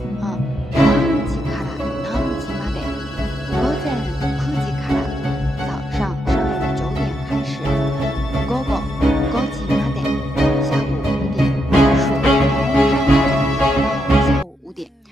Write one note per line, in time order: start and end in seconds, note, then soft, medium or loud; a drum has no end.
0.00 0.55 B1 soft
0.00 0.76 B1 medium
0.00 0.55 B2 soft
0.00 0.38 F#3 soft
0.00 0.38 D#4 soft
0.00 0.51 D#4 soft
0.00 0.51 F#4 soft
0.00 0.51 B4 soft
0.00 0.72 B4 soft
0.00 0.37 E6 soft
0.04 0.26 B2 soft
0.04 taiko high medium
0.22 taiko high medium
0.39 0.61 B2 soft
0.39 taiko mid medium
0.57 taiko low medium
0.74 1.08 C#2 medium
0.74 6.24 C#2 medium
0.74 1.07 C#3 loud
0.74 1.08 C#3 medium
0.74 0.96 C#3 medium
0.74 1.76 C#3 medium
0.74 1.07 G#3 medium
0.74 1.08 C#4 medium
0.74 1.07 E4 medium
0.74 1.08 E5 medium
0.74 5.89 E6 soft
0.74 taiko loud
0.74 tam-tam medium
1.10 1.18 C#2 medium
1.10 1.18 C#3 medium
1.10 1.31 C#3 soft
1.10 1.19 C#4 medium
1.10 1.18 E4 medium
1.10 1.19 E5 medium
1.27 taiko medium
1.44 1.53 C#2 medium
1.44 1.52 C#3 medium
1.44 1.66 C#3 medium
1.44 1.53 C#4 medium
1.44 1.53 E4 medium
1.44 1.53 E5 medium
1.44 5.90 F#6 medium
1.44 taiko mid medium
1.62 taiko mid soft
1.79 1.88 C#2 medium
1.79 1.87 C#3 medium
1.79 2.00 C#4 medium
1.79 1.88 C#4 soft
1.79 1.88 E4 medium
1.79 3.83 C#5 medium
1.79 1.87 E5 medium
1.97 taiko mid medium
2.13 2.22 C#2 medium
2.13 2.34 C#3 medium
2.13 2.22 C#3 medium
2.13 2.38 C#3 medium
2.13 2.39 G#3 medium
2.13 2.38 C#4 medium
2.13 2.22 C#4 medium
2.13 2.38 E4 medium
2.13 2.22 E4 medium
2.13 2.22 E5 medium
2.13 5.89 G#6 medium
2.13 taiko medium
2.48 2.57 C#2 medium
2.48 2.69 C#3 medium
2.48 2.58 C#3 medium
2.48 2.57 C#4 medium
2.48 2.56 E4 medium
2.48 2.56 E5 medium
2.48 taiko mid medium
2.66 taiko medium
2.82 2.91 C#2 medium
2.82 2.91 C#3 medium
2.82 2.90 C#4 medium
2.82 3.04 C#4 medium
2.82 2.91 E4 medium
2.82 2.90 E5 medium
3.17 3.25 C#2 medium
3.17 3.38 C#3 medium
3.17 3.26 C#3 medium
3.17 3.25 C#4 medium
3.17 3.25 E4 medium
3.17 3.25 E5 medium
3.17 taiko medium
3.50 3.60 C#2 medium
3.50 3.73 C#3 medium
3.50 3.60 C#3 medium
3.50 3.77 C#3 medium
3.50 3.77 A3 medium
3.50 3.75 C#4 medium
3.50 3.60 C#4 medium
3.50 3.75 F#4 medium
3.50 3.61 A4 medium
3.50 3.60 F#5 medium
3.50 taiko loud
3.86 3.95 C#2 medium
3.86 4.07 C#3 medium
3.86 3.95 C#3 medium
3.86 3.95 C#4 medium
3.86 3.95 A4 medium
3.86 3.94 F#5 medium
4.04 taiko medium
4.20 4.29 C#2 medium
4.20 4.41 C#3 medium
4.20 4.29 C#3 medium
4.20 4.28 C#4 medium
4.20 4.28 A4 medium
4.20 4.29 F#5 medium
4.20 taiko mid medium
4.38 taiko mid soft
4.54 4.63 C#2 medium
4.54 4.63 C#3 medium
4.54 4.75 C#4 medium
4.54 4.62 C#4 medium
4.54 4.63 A4 medium
4.54 4.62 F#5 medium
4.72 taiko mid medium
4.88 4.97 C#2 medium
4.88 5.13 C#3 medium
4.88 4.97 C#3 medium
4.88 5.10 C#3 medium
4.88 5.13 A3 medium
4.88 4.97 C#4 medium
4.88 5.13 C#4 medium
4.88 5.14 F#4 medium
4.88 4.97 A4 medium
4.88 4.97 F#5 medium
4.88 taiko medium
5.23 5.32 C#2 medium
5.23 5.32 C#3 medium
5.23 5.45 C#3 medium
5.23 5.32 C#4 medium
5.23 5.32 A4 medium
5.23 5.31 F#5 medium
5.23 taiko mid medium
5.42 taiko medium
5.58 5.67 C#2 medium
5.58 5.66 C#3 medium
5.58 5.67 C#4 medium
5.58 5.79 C#4 medium
5.58 5.67 A4 medium
5.58 5.66 F#5 medium
5.93 6.01 C#2 medium
5.93 6.13 C#3 medium
5.93 6.01 C#3 medium
5.93 6.01 C#4 medium
5.93 6.01 A4 medium
5.93 6.02 F#5 medium
5.93 taiko medium
6.27 6.36 C#2 medium
6.27 11.69 C#2 medium
6.27 6.48 C#3 medium
6.27 6.35 C#3 medium
6.27 6.51 C#3 medium
6.27 6.52 A3 medium
6.27 6.51 C#4 medium
6.27 6.36 C#4 medium
6.27 6.51 E4 medium
6.27 8.29 F#4 soft
6.27 6.37 A4 medium
6.27 6.36 E5 medium
6.27 8.29 F#5 medium
6.27 11.35 C#6 medium
6.27 9.58 A6 medium
6.27 taiko loud
6.61 6.70 C#2 medium
6.61 6.69 C#3 medium
6.61 6.82 C#3 medium
6.61 6.70 C#4 medium
6.61 6.70 A4 medium
6.61 6.69 E5 medium
6.79 taiko medium
6.95 7.04 C#2 medium
6.95 7.17 C#3 medium
6.95 7.04 C#3 medium
6.95 7.04 C#4 medium
6.95 7.03 A4 medium
6.95 7.03 E5 medium
6.95 taiko mid medium
7.14 taiko mid medium
7.30 7.38 C#2 medium
7.30 7.39 C#3 medium
7.30 7.38 C#4 medium
7.30 7.51 C#4 medium
7.30 7.38 A4 medium
7.30 7.39 E5 medium
7.48 taiko mid medium
7.64 7.73 C#2 medium
7.64 7.85 C#3 medium
7.64 7.89 C#3 medium
7.64 7.73 C#3 medium
7.64 7.89 A3 medium
7.64 7.88 C#4 medium
7.64 7.72 C#4 medium
7.64 7.88 E4 medium
7.64 7.72 A4 medium
7.64 7.73 E5 medium
7.64 taiko medium
7.99 8.07 C#2 medium
7.99 8.07 C#3 medium
7.99 8.20 C#3 medium
7.99 8.07 C#4 medium
7.99 8.07 A4 medium
7.99 8.09 E5 medium
7.99 taiko mid medium
8.17 taiko medium
8.33 8.42 C#2 medium
8.33 8.41 C#3 medium
8.33 8.41 C#4 medium
8.33 8.53 C#4 medium
8.33 8.42 A4 medium
8.33 8.41 E5 medium
8.67 8.76 C#2 medium
8.67 8.87 C#3 medium
8.67 8.75 C#3 medium
8.67 8.75 C#4 medium
8.67 8.76 A4 medium
8.67 8.76 E5 medium
8.67 taiko medium
9.00 9.09 C#2 medium
9.00 9.21 C#3 medium
9.00 9.09 C#3 medium
9.00 9.25 C#3 medium
9.00 9.25 B3 medium
9.00 9.24 C#4 medium
9.00 9.09 C#4 medium
9.00 9.24 D#4 medium
9.00 9.09 B4 medium
9.00 9.10 D#5 medium
9.00 taiko loud
9.34 9.43 C#2 medium
9.34 9.55 C#3 medium
9.34 9.43 C#3 medium
9.34 9.42 C#4 medium
9.34 9.43 B4 medium
9.34 9.44 D#5 medium
9.53 taiko medium
9.58 10.67 A#6 medium
9.69 9.77 C#2 medium
9.69 9.77 C#3 medium
9.69 9.90 C#3 medium
9.69 9.77 C#4 medium
9.69 9.77 B4 medium
9.69 9.78 D#5 medium
9.69 taiko mid medium
9.87 taiko mid medium
10.02 10.11 C#2 medium
10.02 10.11 C#3 medium
10.02 10.23 C#4 medium
10.02 10.11 C#4 medium
10.02 10.10 B4 medium
10.02 10.12 D#5 medium
10.21 taiko mid medium
10.36 10.45 C#2 medium
10.36 10.60 C#3 medium
10.36 10.58 C#3 loud
10.36 10.46 C#3 medium
10.36 10.60 B3 medium
10.36 10.45 C#4 medium
10.36 10.61 C#4 medium
10.36 10.61 D#4 loud
10.36 10.44 B4 medium
10.36 10.46 D#5 medium
10.36 taiko medium
10.70 10.79 C#2 medium
10.70 10.91 C#3 medium
10.70 10.80 C#3 medium
10.70 10.79 C#4 medium
10.70 10.78 B4 medium
10.70 10.80 D#5 medium
10.70 taiko mid medium
10.88 taiko medium
11.04 11.13 C#2 loud
11.04 11.13 C#3 medium
11.04 11.25 C#4 medium
11.04 11.13 C#4 medium
11.04 11.14 B4 medium
11.04 11.12 D#5 medium
11.04 taiko low-mid medium
11.21 taiko high medium
11.38 11.47 C#2 medium
11.38 11.59 C#3 medium
11.38 11.47 C#3 medium
11.38 11.47 C#4 medium
11.38 11.48 B4 medium
11.38 11.46 D#5 medium
11.38 taiko mid loud
11.55 taiko low loud
11.72 14.43 C#2 medium
11.72 11.79 C#2 loud
11.72 11.96 C#3 loud
11.72 12.69 C#3 loud
11.72 11.92 C#3 loud
11.72 11.80 C#3 loud
11.72 11.95 G#3 medium
11.72 11.88 C#4 loud
11.72 11.96 C#4 medium
11.72 11.96 E4 medium
11.72 11.88 G#4 loud
11.72 14.39 E5 medium
11.72 14.43 C#6 medium
11.72 14.43 D6 medium
11.72 taiko loud
11.89 11.96 C#3 medium
11.89 11.96 C#4 medium
11.89 11.97 C#4 medium
12.06 12.26 C#3 medium
12.23 12.30 C#3 loud
12.23 12.39 C#4 loud
12.23 12.40 G#4 loud
12.23 taiko medium
12.39 12.46 C#2 medium
12.39 12.60 C#3 medium
12.39 12.47 C#3 medium
12.39 12.47 C#4 medium
12.39 12.48 C#4 medium
12.39 taiko mid medium
12.57 12.64 C#3 medium
12.57 12.64 C#4 medium
12.57 12.64 E4 medium
12.57 taiko mid medium
12.73 12.80 C#2 loud
12.73 12.80 C#3 loud
12.73 12.93 C#4 medium
12.73 12.89 C#4 loud
12.73 12.90 G#4 loud
12.90 12.98 C#3 medium
12.90 12.97 C#4 medium
12.90 taiko mid medium
13.06 13.14 C#2 medium
13.06 13.31 C#3 medium
13.06 13.28 C#3 loud
13.06 13.14 C#3 loud
13.06 13.30 G#3 medium
13.06 13.23 C#4 medium
13.06 13.31 C#4 loud
13.06 13.32 E4 loud
13.06 13.24 G#4 loud
13.06 14.43 G#6 medium
13.06 taiko medium
13.24 13.32 C#3 medium
13.24 13.31 C#4 medium
13.41 13.48 C#2 medium
13.41 13.61 C#3 medium
13.41 13.49 C#3 medium
13.41 13.48 C#4 medium
13.41 13.49 E4 medium
13.41 taiko mid medium
13.58 13.65 C#3 loud
13.58 13.74 C#4 loud
13.58 13.74 G#4 loud
13.58 taiko medium
13.75 13.82 C#2 medium
13.75 13.82 C#3 medium
13.75 13.96 C#4 medium
13.75 13.82 C#4 medium
13.75 13.83 C#4 medium
14.09 14.16 C#2 loud
14.09 14.30 C#3 medium
14.09 14.16 C#3 loud
14.09 14.25 C#4 loud
14.09 14.25 G#4 loud
14.09 taiko medium
14.26 14.33 C#3 medium
14.26 14.33 C#4 medium
14.26 14.33 C#4 loud